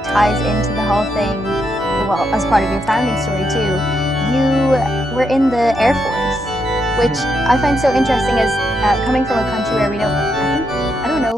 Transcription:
<<
  \new Staff \with { instrumentName = "Pipe organ" } { \time 4/4 \key d \major \tempo 4 = 85 << { g''16 fis''16 e''8 d''16 e''16 d''8 g'16 a'16 b'8 cis''16 d''16 e''8 | fis''2.~ fis''8 r8 | a''4 fis''4 g''2~ | g''4 e''4 fis''4 d''8 e''16 fis''16 | } \\ { d'2 e'4 cis'4 | d'16 e'16 fis'16 g'16 fis'16 e'16 d'16 cis'16 d'16 e'16 fis'16 g'16 fis'8 e'16 d'16 | d''16 cis''16 b'8 a'16 b'16 a'8 d'16 e'16 fis'8 g'16 a'16 b'8 | cis''16 b'16 a'8 g'16 fis'16 e'8 fis'16 g'16 a'8 fis'4 | } >> }
  \new Staff \with { instrumentName = "Pipe organ" } { \clef bass \time 4/4 \key d \major <b,, b,>4 <b,, b,>8 <a,, a,>8 <g,, g,>8 <fis,, fis,>8 <a,, a,>4 | <d, d>2.~ <d, d>8 r8 | <fis,, fis,>8 <g,, g,>8 <a,, a,>4 <b,, b,>4 <g,, g,>4 | <a,, a,>4 <b,, b,>8 <cis, cis>8 <d, d>8 <cis, cis>8 <b,, b,>8 <a,, a,>8 | }
>>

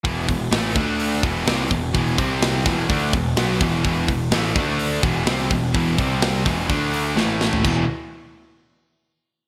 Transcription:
<<
  \new Staff \with { instrumentName = "Distorted electric guitar" } { \clef bass \time 4/4 \key e \minor \tempo 4 = 126 <e, b, e>8 <e, b,>8 <a, e a>8 <d a d'>4 <e, b, e>8 <c g c'>8 <e, b,>8 | <e, b, e>8 <c g c'>4 <e, b, e>8 <d a d'>8 <e, b,>8 <b, fis b>8 <e, b, e>8 | <e, b, e>8 <e, b,>8 <a, e a>8 <d a d'>4 <e, b, e>8 <c g c'>8 <e, b,>8 | <e, b, e>8 <c g c'>4 <e, b, e>8 <d a d'>4 <a, e a>4 |
<e, b, e>8 r2. r8 | }
  \new Staff \with { instrumentName = "Distorted electric guitar" } { \clef bass \time 4/4 \key e \minor <e, b, e>8 <e, b,>8 <a, e a>8 <d a d'>4 <e, b, e>8 <c g c'>8 <e, b,>8 | <e, b, e>8 <c g c'>4 <e, b, e>8 <d a d'>8 <e, b,>8 <b, fis b>8 <e, b, e>8 | <e, b, e>8 <e, b,>8 <a, e a>8 <d a d'>4 <e, b, e>8 <c g c'>8 <e, b,>8 | <e, b, e>8 <c g c'>4 <e, b, e>8 <d a d'>4 <a, e a>4 |
<e, b, e>8 r2. r8 | }
  \new Staff \with { instrumentName = "Overdriven electric guitar" } { \clef bass \time 4/4 \key e \minor <e, b, e>8 <e, b,>8 <a, e a>8 <d a d'>4 <e, b, e>8 <c g c'>8 <e, b,>8 | <e, b, e>8 <c g c'>4 <e, b, e>8 <d a d'>8 <e, b,>8 <b, fis b>8 <e, b, e>8 | <e, b, e>8 <e, b,>8 <a, e a>8 <d a d'>4 <e, b, e>8 <c g c'>8 <e, b,>8 | <e, b, e>8 <c g c'>4 <e, b, e>8 <d a d'>4 <a, e a>4 |
<e, b, e>8 r2. r8 | }
  \new Staff \with { instrumentName = "Picked electric bass" } { \clef bass \time 4/4 \key e \minor e,,8 e,,8 a,,8 d,4 e,,8 c,8 e,,8 | e,,8 c,4 e,,8 d,8 e,,8 b,,8 e,,8 | e,,8 e,,8 a,,8 d,4 e,,8 c,8 e,,8 | e,,8 c,4 e,,8 d,4 a,,4 |
e,,8 r2. r8 | }
  \new DrumStaff \with { instrumentName = "Drums" } \drummode { \time 4/4 <hho bd>8 <hho bd>8 <hho sn>8 <hho bd>8 hho8 <hho bd>8 <hho sn>8 <hho bd>8 | <hho bd>8 <hho bd>8 <hho sn>8 <hho bd sn>8 <hho bd>8 <hho bd>8 <hho sn>8 <hho bd>8 | <hho bd>8 <hho bd>8 <hho sn>8 <hho bd>8 hho8 <hho bd>8 <hho sn>8 <hho bd>8 | <hho bd>8 <hho bd>8 <hho sn>8 <hho bd sn>8 <hho bd>8 hho8 sn8 sn16 tomfh16 |
<cymc bd>4 r4 r4 r4 | }
>>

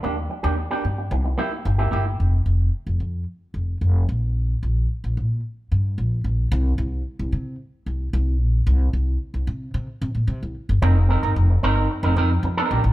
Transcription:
<<
  \new Staff \with { instrumentName = "Clean electric guitar" } { \time 4/4 \key c \dorian \tempo 4 = 111 <bes d' g'>16 r8 <bes d' g'>16 r16 <bes d' g'>16 r4 <bes e' g'>16 r8 <bes e' g'>16 <bes e' g'>16 r16 | \key f \major r1 | r1 | r1 |
r1 | <c' ees' bes'>16 r16 <c' ees' bes'>16 <c' ees' bes'>16 r8 <c' ees' bes'>16 <c' ees' bes'>16 r16 <c' ees' bes'>16 <c' ees' bes'>16 r8 <c' ees' bes'>16 <d' g' bes'>16 r16 | }
  \new Staff \with { instrumentName = "Upright bass" } { \clef bass \time 4/4 \key c \dorian ees,8 r16 ees,8 r16 g,8 c,8 r8 g,,8 g,,8 | \key f \major f,,8 f,,8 r16 f,,16 f,8 r8 f,,8 f,,8 bes,,8~ | bes,,8 bes,,8 r16 bes,,16 bes,8 r8 g,8 bes,,8 bes,,8 | c,8 c,8 r16 c,16 c8 r8 c,8 c,8 bes,,8 |
c,8 c,8 r16 c,16 c8 c16 r16 c16 bes,16 c16 c,16 r16 g,,16 | f,,8. g,,16 f,,8 g,,8 r16 f,,16 f,8 f,16 r16 bes,,16 a,,16 | }
>>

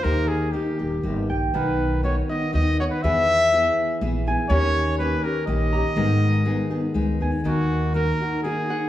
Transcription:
<<
  \new Staff \with { instrumentName = "Trumpet" } { \time 3/4 \key gis \minor \tempo 4 = 122 ais'8 gis'8 g'4. r8 | b'4 cis''8 dis''8 dis''8 cis''16 b'16 | e''2 r4 | cis''4 b'8 ais'8 dis''4~ |
dis''2~ dis''8 r8 | \key ees \minor ges'4 bes'4 aes'4 | }
  \new Staff \with { instrumentName = "Harp" } { \time 3/4 \key gis \minor dis8 r2 g''8 | dis8 r2 fis''8 | e8 r2 gis''8 | dis8 r2 ais''8 |
dis8 r2 gis''8 | \key ees \minor ees8 r2 ges''8 | }
  \new Staff \with { instrumentName = "Nylon-string guitar" } { \time 3/4 \key gis \minor <dis ais dis' g'>4 <dis ais dis' g'>8 <ais dis' g'>8 <dis ais dis' g'>4 | <b, dis b dis' fis'>4 <dis b dis' fis'>8 <b dis' fis'>8 <dis b dis' fis'>8 <b dis' fis'>8 | <e b e' gis'>4 <e b e' gis'>4 <e b e' gis'>8 <b e' gis'>8 | <dis ais cis' g'>4 <dis ais cis' g'>8 <ais cis' g'>8 <dis ais cis' g'>8 <ais cis' g'>8 |
<gis, dis gis b dis' gis'>4 <gis b dis' gis'>8 <gis b dis' gis'>8 <gis b dis' gis'>8 <gis b dis' gis'>8 | \key ees \minor <ees bes ees' ges'>4 <ees bes ees' ges'>8 <bes ees' ges'>8 <ees bes ees' ges'>8 <bes ees' ges'>8 | }
  \new Staff \with { instrumentName = "Upright bass" } { \clef bass \time 3/4 \key gis \minor dis,4. dis,,8 g,,8 ais,,8 | b,,2 dis,4 | e,2 ais,,4 | dis,2 ais,,4 |
gis,,2 cis,8 dis,8 | \key ees \minor ees,2 r4 | }
>>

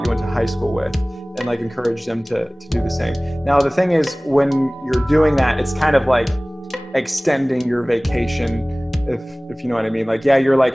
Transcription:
<<
  \new Staff \with { instrumentName = "Tine electric piano" } { \time 6/8 \key fis \minor \tempo 4. = 45 << { b''16 r2 r8. | r2 <fis'' b''>8 <b'' e'''>16 <gis'' d'''>16~ | <gis'' d'''>16 r2 r8. | r2. | } \\ { <fis e' gis' a' fis''>2. | <e e' gis' cis'' d'' fis''>2. | <fis e' gis' a' fis''>2. | <e d' gis' cis'' fis''>2. | } >> }
  \new Staff \with { instrumentName = "Fingered electric bass" } { \clef bass \time 6/8 \key fis \minor fis,,4 r2 | e,,4 r4. g,,8 | fis,,4 r2 | e,,4 r2 | }
  \new DrumStaff \with { instrumentName = "Drums" } \drummode { \time 6/8 <hh bd>8 hh8 <hh bd>8 <hh ss>8 hh8 hh8 | <hh bd>8 hh8 hh8 <hh ss>8 hh8 <hh bd>8 | <hh bd>8 hh8 <hh bd>8 <hh ss>8 hh8 hh8 | <hh bd>8 hh8 <hh bd>8 r4. | }
>>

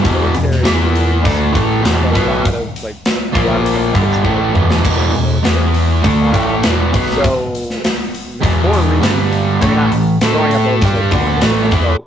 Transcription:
<<
  \new Staff \with { instrumentName = "Overdriven electric guitar" } { \clef bass \time 4/4 \key e \minor \tempo 4 = 100 <e, b, e>8 <e, b,>8 <e b e'>4 <d a d'>8 <a, e a>8 <e, b, e>8 <b, fis b>8 | r4. <ais, eis ais>4 <g, d g>8 <a, e a>8 <e, b, e>8 | <e, b, e>8 <e, b,>8 <e b e'>4 <d a d'>8 <a, e a>8 <e, b, e>8 <b, fis b>8 | r2 <e, b, e>4 <g, d g>4 |
<a, e a>8 <a, e>8 <a e' a'>4 <g d' g'>8 <d a d'>8 <a, e a>8 <e b e'>8 | }
  \new Staff \with { instrumentName = "Picked electric bass" } { \clef bass \time 4/4 \key e \minor e,,8 e,,8 e,4 d,8 a,,8 e,,8 b,,8 | r4. ais,,4 g,,8 a,,8 e,,8 | e,,8 e,,8 e,4 d,8 a,,8 e,,8 b,,8 | r2 e,,4 g,,4 |
a,,8 a,,8 a,4 g,8 d,8 a,,8 e,8 | }
  \new DrumStaff \with { instrumentName = "Drums" } \drummode { \time 4/4 <hho bd>8 hho16 sn16 <hho sn>8 hho8 <hho bd>8 <hho bd>8 <hho sn>8 <hho bd>8 | <hho bd>8 hho8 <hho sn>8 <hho bd>8 hho8 <hho bd>8 bd8 toml16 sn16 | <cymc bd>8 hho8 <hho sn>8 hho8 <hho bd>8 <hho bd>8 <hho sn>8 <hho bd>16 sn16 | <hho bd>8 hho16 sn16 <hho sn>8 hho8 <hho bd>8 hho8 <hho sn>8 hho8 |
<hho bd>8 hho8 <hho sn>8 hho8 <hho bd>8 <hho bd>8 <hho sn>8 <hho bd>8 | }
>>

